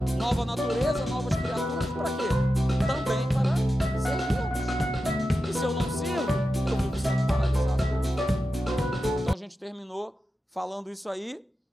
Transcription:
Already playing: C2
0.06 C4 E4 C5, closed hi-hat, shaker
0.20 cross-stick, closed hi-hat, shaker
0.31 B1, kick, closed hi-hat, shaker
0.56 B3 D4 F#4 D5, closed hi-hat, shaker
0.68 B3 D4 F#4, cross-stick, closed hi-hat
0.81 D5, kick, closed hi-hat, shaker
0.95 B1, cross-stick
1.05 B1 B3 D4 F#4, closed hi-hat
1.19 closed hi-hat
1.31 E2 E5, kick, closed hi-hat, shaker
1.45 cross-stick
1.55 B3 E4 G4 B4, closed hi-hat, shaker
1.65 B4
1.69 B4, closed hi-hat, shaker
1.79 B4, kick, cross-stick, closed hi-hat, shaker
1.87 B4
1.94 B3 E4 G4 B4
2.03 B3 E4 G4 B4, closed hi-hat, shaker
2.10 B4
2.19 B4, cross-stick, closed hi-hat, shaker
2.30 C2 C5, kick, closed hi-hat, shaker
2.55 C4 E4 G4, closed hi-hat, shaker
2.69 C4 E4 G4, cross-stick, closed hi-hat, shaker
2.80 E5, kick, closed hi-hat, shaker
2.94 C2, cross-stick
3.06 C2 C4 E4 G4 C5, closed hi-hat, shaker
3.20 closed hi-hat, shaker
3.30 C2, kick, closed hi-hat, shaker
3.44 cross-stick
3.55 C4 E4 A4, closed hi-hat, shaker
3.69 closed hi-hat, shaker
3.80 E5, kick, cross-stick, closed hi-hat, shaker
3.93 C4 E4 A4
4.04 C4 E4 A4 F#5, closed hi-hat, shaker
4.13 F#5
4.19 F#5, cross-stick, closed hi-hat, shaker
4.27 B1 F#5, kick, closed hi-hat, shaker
4.36 F#5
4.45 F#5
4.51 B3 D4 F#5, shaker
4.56 F#4, closed hi-hat
4.60 F#5
4.68 B3 D4 F#4 F#5, cross-stick, closed hi-hat
4.80 F#5, kick, closed hi-hat, shaker
4.94 B1, cross-stick
5.03 D2 B3 D4 F#4 E5, closed hi-hat, shaker
5.19 closed hi-hat
5.30 E2, kick, closed hi-hat, shaker
5.44 cross-stick
5.54 B3 E4 G4 B4, closed hi-hat, shaker
5.63 B4
5.69 B4, closed hi-hat, shaker
5.77 B4, kick, cross-stick, closed hi-hat, shaker
5.85 B4
5.92 B3 E4 G4 B4
6.00 B4
6.04 B3 E4 G4 B4, closed hi-hat, shaker
6.15 B4, cross-stick, closed hi-hat, shaker
6.28 C2 D5, kick, closed hi-hat, shaker
6.54 C4 E4 G4, closed hi-hat, shaker
6.67 C4 E4 G4, cross-stick, closed hi-hat
6.79 kick, closed hi-hat, shaker
6.93 C2, cross-stick
7.04 C2 C4 E4 G4 E5, closed hi-hat, shaker
7.18 closed hi-hat
7.29 C2 D5, kick, closed hi-hat, shaker
7.43 cross-stick
7.54 C4 E4 A4 C5, closed hi-hat, shaker
7.67 closed hi-hat, shaker
7.78 E5, kick, cross-stick, closed hi-hat, shaker
7.91 C4 E4 A4
8.03 C4 E4 F#4, closed hi-hat, shaker
8.17 D5, cross-stick, closed hi-hat, shaker
8.28 B1, kick, closed hi-hat, shaker
8.53 B3 D4 F#4, closed hi-hat, shaker
8.66 B3 D4 F#4 C5, cross-stick, closed hi-hat
8.78 B4, kick, closed hi-hat, shaker
8.92 B1, cross-stick
9.03 B1 B3 D4 F#4 A4, closed hi-hat, shaker
9.17 closed hi-hat
9.28 E2 B4, kick, closed hi-hat, shaker

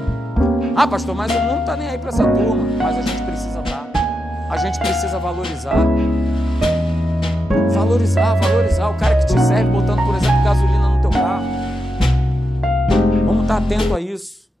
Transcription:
Already playing: G#3 A#3 C#4 E4 A#4 E5
0.07 A#2
0.36 D#2 A#3 B3 C#4, brush sweep
0.41 G4
1.28 F5, snare, hi-hat pedal
2.13 G#1 A#3 B3
2.17 C#4 D#5, brush sweep
2.24 F#4
2.80 F#5
3.06 snare, hi-hat pedal
3.65 muted upright bass stroke, snare
3.94 D#2 G#5, brush sweep, snare
4.57 F#5
4.81 F5, snare, hi-hat pedal
5.43 snare
5.71 C#2 G#3 B3 E5, brush sweep
5.76 C#4 E4
6.61 E2 D#5, snare, hi-hat pedal
7.22 snare
7.50 F#2 G#3 A#3 C#5, brush sweep
7.55 C#4 E4
8.17 E5
8.42 C#5, snare, hi-hat pedal
8.71 E2
9.01 C#2, snare
9.07 D#5
9.30 B1 F#3 A#3, brush sweep
9.37 C#4 D#4 F#5
9.98 A#5
10.21 C2, snare, hi-hat pedal
10.29 G#5
11.11 F#1 A#3, brush sweep, snare
11.15 C#4 F#5
12.00 C2, snare, hi-hat pedal
12.63 F5
12.88 F1 G#3 C4 D#4 G4, brush sweep, snare
13.78 G#4, snare, hi-hat pedal

